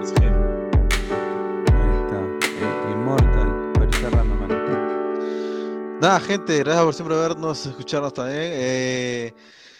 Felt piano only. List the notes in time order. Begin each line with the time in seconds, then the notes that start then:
Already playing: G3 D4 F#4 A4
0.14 G3 D4 F#4
0.19 A4
1.10 G3 D4 F#4 A4
1.65 A3 D4 F#4
1.69 B4
2.61 A3 D4 F#4 B4
3.16 A3 D4 F#4
3.20 B4
4.49 A3 D4 F#4 A4
4.66 A3 F#4
4.70 D4 G4